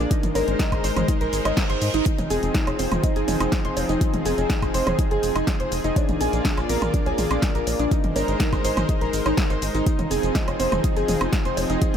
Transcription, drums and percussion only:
0.11 kick, closed hi-hat, shaker
0.23 closed hi-hat, mid tom, shaker
0.35 open hi-hat, high bongo, high conga, shaker
0.48 closed hi-hat, shaker
0.59 kick, snare, closed hi-hat, shaker
0.72 kick, closed hi-hat, high woodblock, shaker
0.84 open hi-hat, shaker
0.96 closed hi-hat, mid tom, high bongo, high woodblock, shaker
1.08 kick, closed hi-hat, shaker
1.21 closed hi-hat, shaker
1.33 open hi-hat, shaker
1.45 closed hi-hat, high bongo, high woodblock, shaker
1.57 kick, snare, closed hi-hat, shaker
1.70 closed hi-hat, shaker
1.82 open hi-hat, shaker
1.94 closed hi-hat, shaker
2.06 kick, closed hi-hat, shaker
2.18 closed hi-hat, mid tom, high bongo, shaker
2.30 open hi-hat, high conga, shaker
2.43 closed hi-hat, shaker
2.54 kick, snare, closed hi-hat, shaker
2.67 closed hi-hat, high bongo, high woodblock, shaker
2.79 open hi-hat, high conga, shaker
2.92 closed hi-hat, mid tom, high woodblock, shaker
3.04 kick, closed hi-hat, shaker
3.16 closed hi-hat, shaker
3.28 open hi-hat, mid tom, high bongo, shaker
3.40 closed hi-hat, high conga, high woodblock, shaker
3.52 kick, snare, closed hi-hat, shaker
3.65 closed hi-hat, shaker
3.77 open hi-hat, high bongo, shaker
3.89 closed hi-hat, shaker
4.01 kick, closed hi-hat, shaker
4.14 closed hi-hat, mid tom, shaker
4.26 open hi-hat, high conga, shaker
4.38 closed hi-hat, high bongo, shaker
4.50 kick, snare, closed hi-hat, shaker
4.62 kick, closed hi-hat, high woodblock, shaker
4.74 open hi-hat, shaker
4.87 closed hi-hat, mid tom, high bongo, high woodblock, shaker
4.99 kick, closed hi-hat, shaker
5.11 closed hi-hat, shaker
5.23 open hi-hat, shaker
5.36 closed hi-hat, high woodblock, shaker
5.47 kick, snare, closed hi-hat, high bongo, shaker
5.60 closed hi-hat, shaker
5.72 open hi-hat, shaker
5.84 closed hi-hat, shaker
5.96 kick, closed hi-hat, high bongo, shaker
6.09 closed hi-hat, mid tom, shaker
6.21 open hi-hat, high conga, shaker
6.33 closed hi-hat, shaker
6.45 kick, snare, closed hi-hat, shaker
6.58 closed hi-hat, high bongo, high woodblock, shaker
6.69 open hi-hat, high conga, shaker
6.82 closed hi-hat, mid tom, high woodblock, shaker
6.94 kick, closed hi-hat, shaker
7.06 closed hi-hat, high bongo, shaker
7.18 open hi-hat, mid tom, shaker
7.31 closed hi-hat, high conga, high woodblock, shaker
7.42 kick, snare, closed hi-hat, shaker
7.55 closed hi-hat, shaker
7.67 open hi-hat, high bongo, shaker
7.79 closed hi-hat, shaker
7.91 kick, closed hi-hat, shaker
8.04 closed hi-hat, mid tom, shaker
8.16 open hi-hat, high bongo, high conga, shaker
8.28 closed hi-hat, shaker
8.40 kick, snare, closed hi-hat, shaker
8.53 kick, closed hi-hat, high woodblock, shaker
8.65 open hi-hat, shaker
8.77 closed hi-hat, mid tom, high bongo, high woodblock, shaker
8.89 kick, closed hi-hat, shaker
9.01 closed hi-hat, shaker
9.13 open hi-hat, shaker
9.26 closed hi-hat, high bongo, high woodblock, shaker
9.37 kick, snare, closed hi-hat, shaker
9.50 closed hi-hat, shaker
9.62 open hi-hat, shaker
9.75 closed hi-hat, shaker
9.86 kick, closed hi-hat, shaker
9.99 closed hi-hat, mid tom, high bongo, shaker
10.11 open hi-hat, high conga, shaker
10.23 closed hi-hat, shaker
10.35 kick, snare, closed hi-hat, shaker
10.48 closed hi-hat, high bongo, high woodblock, shaker
10.60 open hi-hat, high conga, shaker
10.72 closed hi-hat, mid tom, high woodblock, shaker
10.84 kick, closed hi-hat, shaker
10.97 closed hi-hat, shaker
11.08 open hi-hat, mid tom, high bongo, shaker
11.21 closed hi-hat, high conga, high woodblock, shaker
11.32 kick, snare, closed hi-hat, shaker
11.45 closed hi-hat, shaker
11.57 open hi-hat, high bongo, shaker
11.70 closed hi-hat, shaker
11.82 kick, closed hi-hat, shaker

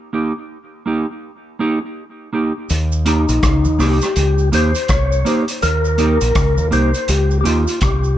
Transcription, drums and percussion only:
2.70 closed hi-hat, cabasa
2.92 cabasa
3.06 closed hi-hat, cabasa
3.29 closed hi-hat, cabasa
3.43 kick, cross-stick, closed hi-hat, cabasa
3.65 cabasa
3.80 cross-stick, open hi-hat, cabasa
4.02 cross-stick, closed hi-hat, cabasa
4.16 closed hi-hat, cabasa
4.38 cabasa
4.53 closed hi-hat, cabasa
4.75 closed hi-hat, cabasa
4.88 kick, cross-stick, closed hi-hat, cabasa
5.12 cabasa
5.26 closed hi-hat, cabasa
5.48 closed hi-hat, cabasa
5.62 closed hi-hat, cabasa
5.85 cabasa
5.98 closed hi-hat, cabasa
6.21 closed hi-hat, cabasa
6.35 kick, cross-stick, closed hi-hat, cabasa
6.58 cabasa
6.72 closed hi-hat, cabasa
6.94 closed hi-hat, cabasa
7.08 closed hi-hat, cabasa
7.31 cabasa
7.45 closed hi-hat, cabasa
7.67 closed hi-hat, cabasa
7.81 kick, cross-stick, closed hi-hat, cabasa
8.04 cabasa

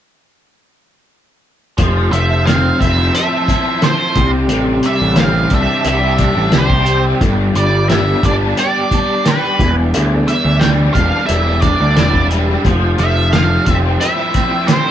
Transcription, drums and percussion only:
1.78 kick, closed hi-hat
2.13 closed hi-hat
2.47 snare, closed hi-hat
2.81 kick, closed hi-hat
3.15 closed hi-hat
3.48 kick, closed hi-hat
3.82 snare, closed hi-hat
4.16 kick, closed hi-hat
4.49 closed hi-hat
4.83 closed hi-hat
5.16 snare, closed hi-hat
5.50 kick, closed hi-hat
5.85 closed hi-hat
6.18 kick, closed hi-hat
6.52 snare, closed hi-hat
6.70 kick
6.86 closed hi-hat
7.21 kick, closed hi-hat
7.55 closed hi-hat
7.90 snare, closed hi-hat
8.23 kick, closed hi-hat
8.57 closed hi-hat
8.91 kick, closed hi-hat
9.25 snare, closed hi-hat
9.59 kick, closed hi-hat
9.94 closed hi-hat
10.28 closed hi-hat
10.61 snare, closed hi-hat
10.95 kick, closed hi-hat
11.29 closed hi-hat
11.62 kick, closed hi-hat
11.97 snare, closed hi-hat
12.14 kick
12.31 closed hi-hat
12.65 kick, closed hi-hat
12.98 closed hi-hat
13.33 snare, closed hi-hat
13.66 kick, closed hi-hat
14.01 closed hi-hat
14.34 kick, closed hi-hat
14.68 snare, closed hi-hat

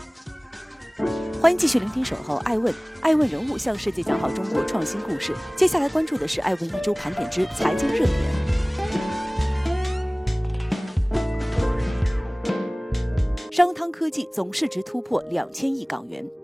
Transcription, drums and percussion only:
8.05 kick, closed hi-hat
8.34 snare
8.49 kick, closed hi-hat
8.92 snare, closed hi-hat
9.41 closed hi-hat
9.66 closed hi-hat
9.85 closed hi-hat
10.27 closed hi-hat
10.72 snare, closed hi-hat
10.97 kick
11.16 closed hi-hat
11.58 kick, closed hi-hat
11.87 snare
12.02 kick, closed hi-hat
12.45 snare, closed hi-hat
12.95 closed hi-hat
13.18 kick, closed hi-hat
13.37 closed hi-hat

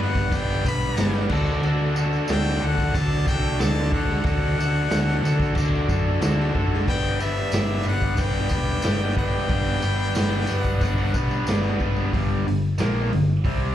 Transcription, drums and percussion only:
0.15 kick, tambourine
0.32 kick, tambourine, crash
0.50 tambourine
0.65 kick, tambourine
0.82 tambourine
0.97 snare, tambourine, crash
1.15 snare, tambourine
1.29 kick, tambourine, crash
1.47 tambourine
1.63 tambourine, crash
1.96 tambourine
2.13 tambourine
2.28 snare, tambourine, crash
2.45 tambourine
2.78 kick, tambourine
2.95 kick, tambourine, crash
3.11 tambourine
3.27 kick, tambourine
3.59 snare, tambourine, crash
3.92 kick
4.09 snare
4.24 kick, tambourine, crash
4.60 tambourine
4.76 tambourine
4.90 snare, tambourine, crash
5.09 tambourine
5.25 tambourine
5.40 kick, tambourine
5.55 kick, tambourine, crash
5.75 tambourine
5.89 kick, tambourine
6.22 snare, tambourine, crash
6.40 snare
6.55 kick
6.74 snare
6.88 kick, tambourine, crash
7.20 tambourine
7.37 tambourine
7.52 snare, tambourine, crash
7.68 tambourine
7.83 tambourine
8.01 kick, tambourine
8.17 kick, tambourine, crash
8.32 tambourine
8.49 kick, tambourine
8.82 snare, tambourine, crash
9.17 kick
9.49 kick, tambourine, crash
9.65 tambourine
9.82 tambourine
9.99 tambourine
10.15 snare, tambourine, crash
10.31 tambourine
10.47 tambourine
10.65 kick, tambourine
10.81 kick, tambourine, crash
10.97 tambourine
11.14 kick, tambourine
11.31 tambourine
11.47 snare, tambourine, crash
11.63 snare, tambourine
11.80 kick, tambourine
11.96 tambourine
12.13 kick, open hi-hat
12.48 open hi-hat
12.78 snare, open hi-hat, tambourine
13.13 open hi-hat
13.45 kick, open hi-hat

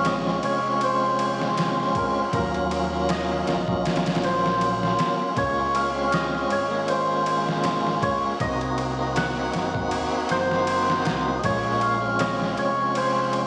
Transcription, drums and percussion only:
0.05 snare, ride
0.27 snare
0.43 ride
0.81 ride
1.19 ride
1.42 snare
1.58 snare, ride
1.80 snare
1.95 kick, ride
2.33 kick, ride
2.54 ride
2.71 ride
3.09 snare, ride
3.47 snare, ride
3.68 kick
3.85 snare, ride
3.96 snare, ride
4.06 snare, ride
4.15 snare, ride
4.23 snare, ride
4.46 snare
4.61 ride
4.83 snare
4.99 snare, ride
5.36 kick, ride
5.75 ride
6.12 snare, ride
6.35 snare
6.50 ride
6.88 ride
7.26 ride
7.49 snare
7.64 snare, ride
7.87 snare
8.02 kick, ride
8.40 kick, ride
8.61 ride
8.78 ride
9.16 snare, ride
9.53 snare, ride
9.75 kick
9.91 ride
10.29 snare, ride
10.51 snare
10.67 ride
10.90 snare
11.05 snare, ride
11.44 kick, ride
11.81 ride
12.19 snare, ride
12.42 snare
12.57 ride
12.95 ride
13.33 ride

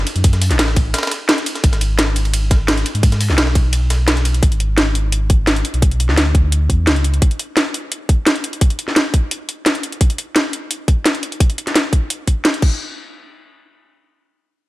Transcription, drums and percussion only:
0.07 closed hi-hat, ride
0.16 closed hi-hat
0.24 kick, closed hi-hat, ride
0.33 snare, closed hi-hat
0.42 closed hi-hat, open hi-hat
0.51 snare, closed hi-hat
0.59 snare, closed hi-hat, ride
0.68 snare
0.76 kick, closed hi-hat, ride
0.94 snare, closed hi-hat, ride
0.98 snare, ride
1.03 snare, ride
1.07 snare, ride
1.11 snare, closed hi-hat, ride
1.29 snare, closed hi-hat, ride
1.38 snare, closed hi-hat
1.46 closed hi-hat, ride
1.55 snare, closed hi-hat
1.64 kick, closed hi-hat, ride
1.73 snare, closed hi-hat
1.81 closed hi-hat, ride
1.99 snare, closed hi-hat, ride
2.16 closed hi-hat, ride
2.25 ride
2.34 closed hi-hat, ride
2.51 kick, snare, closed hi-hat, ride
2.68 snare, closed hi-hat, ride
2.77 snare, closed hi-hat
2.86 closed hi-hat, ride
2.95 closed hi-hat
3.03 kick, closed hi-hat, ride
3.12 snare, closed hi-hat
3.21 closed hi-hat, open hi-hat
3.30 snare
3.38 snare, closed hi-hat, ride
3.47 snare
3.55 kick, closed hi-hat, ride
3.73 closed hi-hat, ride
3.90 snare, closed hi-hat, ride
4.08 snare, closed hi-hat, ride
4.17 snare, closed hi-hat
4.25 closed hi-hat, ride
4.34 closed hi-hat
4.43 kick, closed hi-hat
4.52 closed hi-hat
4.60 closed hi-hat
4.78 snare, closed hi-hat
4.95 closed hi-hat
5.12 closed hi-hat
5.30 kick, closed hi-hat
5.47 snare, closed hi-hat
5.56 closed hi-hat
5.65 closed hi-hat
5.74 closed hi-hat
5.82 kick, closed hi-hat
5.91 closed hi-hat
6.00 closed hi-hat
6.09 snare
6.18 snare, closed hi-hat
6.35 kick, closed hi-hat
6.52 closed hi-hat
6.70 kick, closed hi-hat
6.87 snare, closed hi-hat
6.96 closed hi-hat
7.04 closed hi-hat
7.14 closed hi-hat
7.22 kick, closed hi-hat
7.31 closed hi-hat
7.39 closed hi-hat
7.57 snare, closed hi-hat
7.74 closed hi-hat
7.92 closed hi-hat
8.09 kick, closed hi-hat
8.27 snare, closed hi-hat
8.36 closed hi-hat
8.44 closed hi-hat
8.53 closed hi-hat
8.61 kick, closed hi-hat
8.70 closed hi-hat
8.79 closed hi-hat
8.88 snare
8.96 snare, closed hi-hat
9.14 kick, closed hi-hat
9.31 closed hi-hat
9.49 closed hi-hat
9.66 snare, closed hi-hat
9.75 closed hi-hat
9.83 closed hi-hat
9.92 closed hi-hat
10.01 kick, closed hi-hat
10.10 closed hi-hat
10.18 closed hi-hat
10.36 snare, closed hi-hat
10.53 closed hi-hat
10.71 closed hi-hat
10.88 kick, closed hi-hat
11.06 snare, closed hi-hat
11.15 closed hi-hat
11.23 closed hi-hat
11.32 closed hi-hat
11.40 kick, closed hi-hat
11.50 closed hi-hat
11.58 closed hi-hat
11.67 snare, closed hi-hat
11.76 snare, closed hi-hat
11.93 kick, closed hi-hat
12.10 closed hi-hat
12.28 kick, closed hi-hat
12.45 snare, closed hi-hat
12.54 closed hi-hat
12.62 kick, crash

